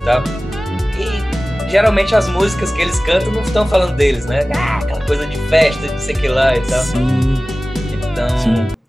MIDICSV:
0, 0, Header, 1, 7, 480
1, 0, Start_track
1, 0, Tempo, 535714
1, 710, Time_signature, 4, 2, 24, 8
1, 7833, End_track
2, 0, Start_track
2, 0, Title_t, "Lead electric guitar"
2, 0, Program_c, 0, 29
2, 0, Note_on_c, 0, 73, 103
2, 229, Note_off_c, 0, 73, 0
2, 233, Note_on_c, 0, 76, 101
2, 297, Note_off_c, 0, 76, 0
2, 471, Note_on_c, 0, 69, 101
2, 1008, Note_off_c, 0, 69, 0
2, 1008, Note_on_c, 0, 67, 101
2, 1193, Note_on_c, 0, 76, 106
2, 1212, Note_off_c, 0, 67, 0
2, 1638, Note_off_c, 0, 76, 0
2, 1671, Note_on_c, 0, 74, 102
2, 2117, Note_off_c, 0, 74, 0
2, 2152, Note_on_c, 0, 73, 95
2, 2597, Note_off_c, 0, 73, 0
2, 2633, Note_on_c, 0, 71, 91
2, 3078, Note_off_c, 0, 71, 0
2, 4488, Note_on_c, 0, 73, 75
2, 4550, Note_off_c, 0, 73, 0
2, 4553, Note_on_c, 0, 71, 103
2, 4998, Note_off_c, 0, 71, 0
2, 5033, Note_on_c, 0, 67, 99
2, 5512, Note_on_c, 0, 74, 110
2, 5525, Note_off_c, 0, 67, 0
2, 5734, Note_off_c, 0, 74, 0
2, 5752, Note_on_c, 0, 71, 105
2, 6197, Note_off_c, 0, 71, 0
2, 6230, Note_on_c, 0, 66, 86
2, 7305, Note_off_c, 0, 66, 0
2, 7305, Note_on_c, 0, 64, 86
2, 7833, Note_off_c, 0, 64, 0
2, 7833, End_track
3, 0, Start_track
3, 0, Title_t, "Synth arpeggio sound"
3, 0, Program_c, 1, 84
3, 710, Note_on_c, 1, 66, 84
3, 938, Note_off_c, 1, 66, 0
3, 950, Note_on_c, 1, 69, 78
3, 1063, Note_off_c, 1, 69, 0
3, 1190, Note_on_c, 1, 71, 75
3, 1418, Note_off_c, 1, 71, 0
3, 1430, Note_on_c, 1, 74, 99
3, 1543, Note_off_c, 1, 74, 0
3, 1670, Note_on_c, 1, 66, 82
3, 1898, Note_off_c, 1, 66, 0
3, 1911, Note_on_c, 1, 69, 78
3, 2024, Note_off_c, 1, 69, 0
3, 2150, Note_on_c, 1, 71, 76
3, 2378, Note_off_c, 1, 71, 0
3, 2391, Note_on_c, 1, 74, 99
3, 2504, Note_off_c, 1, 74, 0
3, 2631, Note_on_c, 1, 66, 84
3, 2858, Note_off_c, 1, 66, 0
3, 2871, Note_on_c, 1, 69, 77
3, 2984, Note_off_c, 1, 69, 0
3, 3111, Note_on_c, 1, 71, 76
3, 3338, Note_off_c, 1, 71, 0
3, 3351, Note_on_c, 1, 74, 100
3, 3464, Note_off_c, 1, 74, 0
3, 3590, Note_on_c, 1, 66, 83
3, 3818, Note_off_c, 1, 66, 0
3, 3830, Note_on_c, 1, 69, 75
3, 3943, Note_off_c, 1, 69, 0
3, 4070, Note_on_c, 1, 71, 76
3, 4298, Note_off_c, 1, 71, 0
3, 4311, Note_on_c, 1, 74, 100
3, 4424, Note_off_c, 1, 74, 0
3, 4551, Note_on_c, 1, 66, 85
3, 4778, Note_off_c, 1, 66, 0
3, 4791, Note_on_c, 1, 67, 77
3, 4904, Note_off_c, 1, 67, 0
3, 5031, Note_on_c, 1, 71, 75
3, 5258, Note_off_c, 1, 71, 0
3, 5271, Note_on_c, 1, 74, 104
3, 5384, Note_off_c, 1, 74, 0
3, 5510, Note_on_c, 1, 66, 84
3, 5738, Note_off_c, 1, 66, 0
3, 5751, Note_on_c, 1, 67, 77
3, 5864, Note_off_c, 1, 67, 0
3, 5991, Note_on_c, 1, 71, 77
3, 6218, Note_off_c, 1, 71, 0
3, 6231, Note_on_c, 1, 74, 102
3, 6344, Note_off_c, 1, 74, 0
3, 6471, Note_on_c, 1, 66, 84
3, 6698, Note_off_c, 1, 66, 0
3, 6711, Note_on_c, 1, 67, 80
3, 6824, Note_off_c, 1, 67, 0
3, 6951, Note_on_c, 1, 71, 74
3, 7178, Note_off_c, 1, 71, 0
3, 7191, Note_on_c, 1, 74, 98
3, 7304, Note_off_c, 1, 74, 0
3, 7430, Note_on_c, 1, 66, 82
3, 7658, Note_off_c, 1, 66, 0
3, 7670, Note_on_c, 1, 67, 78
3, 7833, Note_off_c, 1, 67, 0
3, 7833, End_track
4, 0, Start_track
4, 0, Title_t, "Tine electric piano"
4, 0, Program_c, 2, 4
4, 110, Note_on_c, 2, 64, 92
4, 110, Note_on_c, 2, 66, 87
4, 110, Note_on_c, 2, 69, 100
4, 681, Note_off_c, 2, 64, 0
4, 681, Note_off_c, 2, 66, 0
4, 681, Note_off_c, 2, 69, 0
4, 7833, End_track
5, 0, Start_track
5, 0, Title_t, "Analog synth pad"
5, 0, Program_c, 3, 89
5, 0, Note_on_c, 3, 49, 80
5, 0, Note_on_c, 3, 52, 74
5, 0, Note_on_c, 3, 57, 72
5, 0, Note_on_c, 3, 78, 86
5, 673, Note_off_c, 3, 52, 0
5, 673, Note_off_c, 3, 57, 0
5, 674, Note_off_c, 3, 49, 0
5, 710, Note_on_c, 3, 50, 77
5, 710, Note_on_c, 3, 59, 71
5, 711, Note_on_c, 3, 57, 70
5, 4514, Note_off_c, 3, 57, 0
5, 4554, Note_on_c, 3, 55, 72
5, 7833, Note_off_c, 3, 50, 0
5, 7833, Note_off_c, 3, 55, 0
5, 7833, Note_off_c, 3, 59, 0
5, 7833, Note_off_c, 3, 78, 0
5, 7833, End_track
6, 0, Start_track
6, 0, Title_t, "Detuned saw bass"
6, 0, Program_c, 4, 39
6, 0, Note_on_c, 4, 30, 97
6, 92, Note_off_c, 4, 30, 0
6, 112, Note_on_c, 4, 30, 80
6, 212, Note_off_c, 4, 30, 0
6, 232, Note_on_c, 4, 30, 106
6, 332, Note_off_c, 4, 30, 0
6, 351, Note_on_c, 4, 30, 75
6, 451, Note_off_c, 4, 30, 0
6, 472, Note_on_c, 4, 30, 93
6, 572, Note_off_c, 4, 30, 0
6, 593, Note_on_c, 4, 42, 83
6, 692, Note_off_c, 4, 42, 0
6, 710, Note_on_c, 4, 35, 97
6, 811, Note_off_c, 4, 35, 0
6, 832, Note_on_c, 4, 35, 73
6, 932, Note_off_c, 4, 35, 0
6, 952, Note_on_c, 4, 35, 92
6, 1052, Note_off_c, 4, 35, 0
6, 1072, Note_on_c, 4, 35, 83
6, 1172, Note_off_c, 4, 35, 0
6, 1192, Note_on_c, 4, 35, 101
6, 1292, Note_off_c, 4, 35, 0
6, 1311, Note_on_c, 4, 35, 74
6, 1412, Note_off_c, 4, 35, 0
6, 1430, Note_on_c, 4, 35, 93
6, 1531, Note_off_c, 4, 35, 0
6, 1551, Note_on_c, 4, 35, 80
6, 1652, Note_off_c, 4, 35, 0
6, 1670, Note_on_c, 4, 35, 101
6, 1771, Note_off_c, 4, 35, 0
6, 1791, Note_on_c, 4, 35, 76
6, 1891, Note_off_c, 4, 35, 0
6, 1911, Note_on_c, 4, 35, 95
6, 2012, Note_off_c, 4, 35, 0
6, 2031, Note_on_c, 4, 35, 81
6, 2132, Note_off_c, 4, 35, 0
6, 2150, Note_on_c, 4, 35, 105
6, 2251, Note_off_c, 4, 35, 0
6, 2272, Note_on_c, 4, 35, 73
6, 2372, Note_off_c, 4, 35, 0
6, 2391, Note_on_c, 4, 35, 94
6, 2492, Note_off_c, 4, 35, 0
6, 2510, Note_on_c, 4, 30, 83
6, 2611, Note_off_c, 4, 30, 0
6, 2630, Note_on_c, 4, 35, 99
6, 2731, Note_off_c, 4, 35, 0
6, 2751, Note_on_c, 4, 35, 75
6, 2851, Note_off_c, 4, 35, 0
6, 2872, Note_on_c, 4, 35, 92
6, 2972, Note_off_c, 4, 35, 0
6, 2991, Note_on_c, 4, 35, 82
6, 3092, Note_off_c, 4, 35, 0
6, 3111, Note_on_c, 4, 35, 100
6, 3211, Note_off_c, 4, 35, 0
6, 3232, Note_on_c, 4, 35, 72
6, 3332, Note_off_c, 4, 35, 0
6, 3351, Note_on_c, 4, 35, 95
6, 3451, Note_off_c, 4, 35, 0
6, 3472, Note_on_c, 4, 35, 82
6, 3572, Note_off_c, 4, 35, 0
6, 3590, Note_on_c, 4, 35, 99
6, 3691, Note_off_c, 4, 35, 0
6, 3711, Note_on_c, 4, 35, 77
6, 3812, Note_off_c, 4, 35, 0
6, 3831, Note_on_c, 4, 35, 93
6, 3931, Note_off_c, 4, 35, 0
6, 3952, Note_on_c, 4, 35, 80
6, 4052, Note_off_c, 4, 35, 0
6, 4072, Note_on_c, 4, 35, 104
6, 4172, Note_off_c, 4, 35, 0
6, 4192, Note_on_c, 4, 35, 78
6, 4292, Note_off_c, 4, 35, 0
6, 4312, Note_on_c, 4, 35, 93
6, 4412, Note_off_c, 4, 35, 0
6, 4431, Note_on_c, 4, 30, 83
6, 4532, Note_off_c, 4, 30, 0
6, 4551, Note_on_c, 4, 31, 100
6, 4652, Note_off_c, 4, 31, 0
6, 4672, Note_on_c, 4, 31, 74
6, 4772, Note_off_c, 4, 31, 0
6, 4791, Note_on_c, 4, 31, 95
6, 4892, Note_off_c, 4, 31, 0
6, 4910, Note_on_c, 4, 31, 80
6, 5011, Note_off_c, 4, 31, 0
6, 5030, Note_on_c, 4, 31, 102
6, 5131, Note_off_c, 4, 31, 0
6, 5150, Note_on_c, 4, 31, 72
6, 5251, Note_off_c, 4, 31, 0
6, 5270, Note_on_c, 4, 31, 91
6, 5371, Note_off_c, 4, 31, 0
6, 5390, Note_on_c, 4, 31, 81
6, 5491, Note_off_c, 4, 31, 0
6, 5511, Note_on_c, 4, 31, 100
6, 5612, Note_off_c, 4, 31, 0
6, 5631, Note_on_c, 4, 31, 76
6, 5732, Note_off_c, 4, 31, 0
6, 5751, Note_on_c, 4, 31, 94
6, 5851, Note_off_c, 4, 31, 0
6, 5870, Note_on_c, 4, 31, 84
6, 5971, Note_off_c, 4, 31, 0
6, 5991, Note_on_c, 4, 31, 105
6, 6091, Note_off_c, 4, 31, 0
6, 6110, Note_on_c, 4, 31, 76
6, 6211, Note_off_c, 4, 31, 0
6, 6229, Note_on_c, 4, 31, 94
6, 6331, Note_off_c, 4, 31, 0
6, 6350, Note_on_c, 4, 43, 84
6, 6451, Note_off_c, 4, 43, 0
6, 6471, Note_on_c, 4, 31, 98
6, 6571, Note_off_c, 4, 31, 0
6, 6590, Note_on_c, 4, 31, 78
6, 6691, Note_off_c, 4, 31, 0
6, 6709, Note_on_c, 4, 31, 92
6, 6810, Note_off_c, 4, 31, 0
6, 6830, Note_on_c, 4, 31, 80
6, 6931, Note_off_c, 4, 31, 0
6, 6950, Note_on_c, 4, 31, 105
6, 7051, Note_off_c, 4, 31, 0
6, 7069, Note_on_c, 4, 31, 72
6, 7171, Note_off_c, 4, 31, 0
6, 7191, Note_on_c, 4, 31, 94
6, 7291, Note_off_c, 4, 31, 0
6, 7311, Note_on_c, 4, 31, 79
6, 7412, Note_off_c, 4, 31, 0
6, 7430, Note_on_c, 4, 31, 100
6, 7531, Note_off_c, 4, 31, 0
6, 7551, Note_on_c, 4, 26, 77
6, 7651, Note_off_c, 4, 26, 0
6, 7670, Note_on_c, 4, 43, 97
6, 7771, Note_off_c, 4, 43, 0
6, 7791, Note_on_c, 4, 31, 83
6, 7833, Note_off_c, 4, 31, 0
6, 7833, End_track
7, 0, Start_track
7, 0, Title_t, "Drums"
7, 110, Note_on_c, 9, 42, 39
7, 200, Note_off_c, 9, 42, 0
7, 230, Note_on_c, 9, 38, 123
7, 230, Note_on_c, 9, 42, 90
7, 320, Note_off_c, 9, 38, 0
7, 320, Note_off_c, 9, 42, 0
7, 350, Note_on_c, 9, 42, 38
7, 440, Note_off_c, 9, 42, 0
7, 470, Note_on_c, 9, 42, 66
7, 559, Note_off_c, 9, 42, 0
7, 589, Note_on_c, 9, 42, 39
7, 679, Note_off_c, 9, 42, 0
7, 709, Note_on_c, 9, 42, 85
7, 710, Note_on_c, 9, 36, 116
7, 799, Note_off_c, 9, 36, 0
7, 799, Note_off_c, 9, 42, 0
7, 830, Note_on_c, 9, 42, 38
7, 920, Note_off_c, 9, 42, 0
7, 950, Note_on_c, 9, 42, 62
7, 1040, Note_off_c, 9, 42, 0
7, 1070, Note_on_c, 9, 42, 37
7, 1159, Note_off_c, 9, 42, 0
7, 1189, Note_on_c, 9, 38, 115
7, 1189, Note_on_c, 9, 42, 86
7, 1278, Note_off_c, 9, 38, 0
7, 1278, Note_off_c, 9, 42, 0
7, 1310, Note_on_c, 9, 42, 37
7, 1399, Note_off_c, 9, 42, 0
7, 1429, Note_on_c, 9, 42, 63
7, 1519, Note_off_c, 9, 42, 0
7, 1549, Note_on_c, 9, 42, 37
7, 1639, Note_off_c, 9, 42, 0
7, 1669, Note_on_c, 9, 42, 86
7, 1670, Note_on_c, 9, 36, 117
7, 1759, Note_off_c, 9, 36, 0
7, 1759, Note_off_c, 9, 42, 0
7, 1790, Note_on_c, 9, 42, 38
7, 1880, Note_off_c, 9, 42, 0
7, 1911, Note_on_c, 9, 42, 36
7, 2001, Note_off_c, 9, 42, 0
7, 2031, Note_on_c, 9, 42, 38
7, 2120, Note_off_c, 9, 42, 0
7, 2151, Note_on_c, 9, 38, 117
7, 2151, Note_on_c, 9, 42, 89
7, 2240, Note_off_c, 9, 38, 0
7, 2240, Note_off_c, 9, 42, 0
7, 2270, Note_on_c, 9, 42, 37
7, 2360, Note_off_c, 9, 42, 0
7, 2390, Note_on_c, 9, 42, 64
7, 2480, Note_off_c, 9, 42, 0
7, 2510, Note_on_c, 9, 42, 38
7, 2600, Note_off_c, 9, 42, 0
7, 2629, Note_on_c, 9, 36, 109
7, 2630, Note_on_c, 9, 42, 83
7, 2719, Note_off_c, 9, 36, 0
7, 2720, Note_off_c, 9, 42, 0
7, 2751, Note_on_c, 9, 42, 36
7, 2840, Note_off_c, 9, 42, 0
7, 2870, Note_on_c, 9, 42, 64
7, 2960, Note_off_c, 9, 42, 0
7, 2990, Note_on_c, 9, 42, 38
7, 3079, Note_off_c, 9, 42, 0
7, 3110, Note_on_c, 9, 38, 108
7, 3110, Note_on_c, 9, 42, 85
7, 3200, Note_off_c, 9, 38, 0
7, 3200, Note_off_c, 9, 42, 0
7, 3230, Note_on_c, 9, 42, 37
7, 3320, Note_off_c, 9, 42, 0
7, 3350, Note_on_c, 9, 42, 62
7, 3440, Note_off_c, 9, 42, 0
7, 3470, Note_on_c, 9, 42, 36
7, 3560, Note_off_c, 9, 42, 0
7, 3590, Note_on_c, 9, 36, 110
7, 3590, Note_on_c, 9, 42, 85
7, 3679, Note_off_c, 9, 42, 0
7, 3680, Note_off_c, 9, 36, 0
7, 3710, Note_on_c, 9, 42, 37
7, 3800, Note_off_c, 9, 42, 0
7, 3830, Note_on_c, 9, 42, 35
7, 3919, Note_off_c, 9, 42, 0
7, 3950, Note_on_c, 9, 42, 37
7, 4039, Note_off_c, 9, 42, 0
7, 4069, Note_on_c, 9, 38, 116
7, 4069, Note_on_c, 9, 42, 87
7, 4158, Note_off_c, 9, 38, 0
7, 4158, Note_off_c, 9, 42, 0
7, 4189, Note_on_c, 9, 42, 37
7, 4279, Note_off_c, 9, 42, 0
7, 4309, Note_on_c, 9, 42, 63
7, 4398, Note_off_c, 9, 42, 0
7, 4430, Note_on_c, 9, 42, 38
7, 4519, Note_off_c, 9, 42, 0
7, 4548, Note_on_c, 9, 42, 86
7, 4550, Note_on_c, 9, 36, 111
7, 4638, Note_off_c, 9, 42, 0
7, 4640, Note_off_c, 9, 36, 0
7, 4671, Note_on_c, 9, 42, 39
7, 4760, Note_off_c, 9, 42, 0
7, 4791, Note_on_c, 9, 42, 64
7, 4881, Note_off_c, 9, 42, 0
7, 4911, Note_on_c, 9, 42, 39
7, 5001, Note_off_c, 9, 42, 0
7, 5030, Note_on_c, 9, 38, 111
7, 5030, Note_on_c, 9, 42, 87
7, 5120, Note_off_c, 9, 38, 0
7, 5120, Note_off_c, 9, 42, 0
7, 5151, Note_on_c, 9, 42, 38
7, 5240, Note_off_c, 9, 42, 0
7, 5269, Note_on_c, 9, 42, 64
7, 5359, Note_off_c, 9, 42, 0
7, 5389, Note_on_c, 9, 42, 38
7, 5479, Note_off_c, 9, 42, 0
7, 5510, Note_on_c, 9, 36, 111
7, 5510, Note_on_c, 9, 42, 88
7, 5599, Note_off_c, 9, 42, 0
7, 5600, Note_off_c, 9, 36, 0
7, 5630, Note_on_c, 9, 42, 39
7, 5720, Note_off_c, 9, 42, 0
7, 5750, Note_on_c, 9, 42, 37
7, 5840, Note_off_c, 9, 42, 0
7, 5870, Note_on_c, 9, 42, 39
7, 5960, Note_off_c, 9, 42, 0
7, 5989, Note_on_c, 9, 38, 117
7, 5989, Note_on_c, 9, 42, 89
7, 6079, Note_off_c, 9, 38, 0
7, 6079, Note_off_c, 9, 42, 0
7, 6110, Note_on_c, 9, 42, 39
7, 6200, Note_off_c, 9, 42, 0
7, 6229, Note_on_c, 9, 42, 65
7, 6319, Note_off_c, 9, 42, 0
7, 6350, Note_on_c, 9, 42, 39
7, 6440, Note_off_c, 9, 42, 0
7, 6469, Note_on_c, 9, 42, 90
7, 6470, Note_on_c, 9, 36, 116
7, 6559, Note_off_c, 9, 42, 0
7, 6560, Note_off_c, 9, 36, 0
7, 6589, Note_on_c, 9, 42, 39
7, 6678, Note_off_c, 9, 42, 0
7, 6708, Note_on_c, 9, 38, 59
7, 6708, Note_on_c, 9, 42, 67
7, 6798, Note_off_c, 9, 38, 0
7, 6798, Note_off_c, 9, 42, 0
7, 6829, Note_on_c, 9, 42, 40
7, 6919, Note_off_c, 9, 42, 0
7, 6949, Note_on_c, 9, 38, 109
7, 6949, Note_on_c, 9, 42, 93
7, 7038, Note_off_c, 9, 38, 0
7, 7038, Note_off_c, 9, 42, 0
7, 7069, Note_on_c, 9, 42, 40
7, 7159, Note_off_c, 9, 42, 0
7, 7189, Note_on_c, 9, 42, 66
7, 7279, Note_off_c, 9, 42, 0
7, 7309, Note_on_c, 9, 42, 39
7, 7399, Note_off_c, 9, 42, 0
7, 7428, Note_on_c, 9, 42, 95
7, 7430, Note_on_c, 9, 36, 113
7, 7518, Note_off_c, 9, 42, 0
7, 7519, Note_off_c, 9, 36, 0
7, 7549, Note_on_c, 9, 42, 40
7, 7639, Note_off_c, 9, 42, 0
7, 7670, Note_on_c, 9, 42, 37
7, 7759, Note_off_c, 9, 42, 0
7, 7789, Note_on_c, 9, 42, 40
7, 7833, Note_off_c, 9, 42, 0
7, 7833, End_track
0, 0, End_of_file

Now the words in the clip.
e tal. E geralmente as músicas que eles cantam não estão falando deles, né? Ah, aquela coisa de festa, de sei que lá e tal. Sim. Então, Sim.